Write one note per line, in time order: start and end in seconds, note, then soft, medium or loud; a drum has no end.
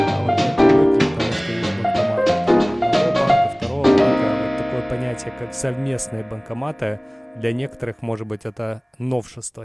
0.00 0.25 G5 medium
0.07 0.37 G1 medium
0.07 brush sweep soft
0.07 snare soft
0.29 0.57 F5 medium
0.37 0.68 A#1 medium
0.37 snare medium
0.37 hi-hat pedal medium
0.57 0.98 A#3 medium
0.57 0.98 D4 medium
0.57 0.98 E4 medium
0.57 0.98 G4 medium
0.57 0.66 G5 medium
0.57 snare soft
0.69 0.88 C2 medium
0.69 high tom soft
0.89 muted upright bass stroke soft
0.99 1.31 E2 medium
0.99 hi-hat pedal medium
0.99 high tom medium
1.20 snare medium
1.31 1.62 F2 medium
1.31 brush sweep soft
1.31 kick medium
1.31 snare soft
1.31 crash medium
1.62 1.94 G2 medium
1.62 snare medium
1.62 hi-hat pedal medium
1.84 1.95 F5 medium
1.94 2.26 G#2 medium
1.94 2.16 D#5 medium
1.94 brush sweep soft
1.94 snare soft
2.17 2.28 C5 medium
2.26 2.58 F2 medium
2.26 2.48 F5 medium
2.26 snare medium
2.26 hi-hat pedal medium
2.47 2.58 G#3 medium
2.47 2.58 B3 medium
2.47 2.58 D#4 medium
2.47 2.58 F4 medium
2.47 snare soft
2.59 2.91 C#2 medium
2.59 brush sweep soft
2.59 snare soft
2.82 2.93 F5 medium
2.92 3.26 B1 medium
2.92 3.15 D#5 medium
2.92 snare medium
2.92 hi-hat pedal medium
3.14 3.27 C#5 medium
3.14 snare soft
3.27 3.61 G1 medium
3.27 3.42 F5 medium
3.27 brush sweep soft
3.27 snare soft
3.61 3.97 F1 medium
3.61 hi-hat pedal soft
3.84 3.86 C3 medium
3.84 3.92 A#3 medium
3.84 3.96 D4 medium
3.84 3.97 D#4 medium
3.84 3.97 G4 medium
3.84 snare medium
3.94 7.67 C2 medium
3.94 7.67 A#3 soft
3.94 kick medium
3.94 ride bell medium
4.00 7.76 C4 soft
4.00 7.70 D#5 medium
4.10 7.84 D#4 medium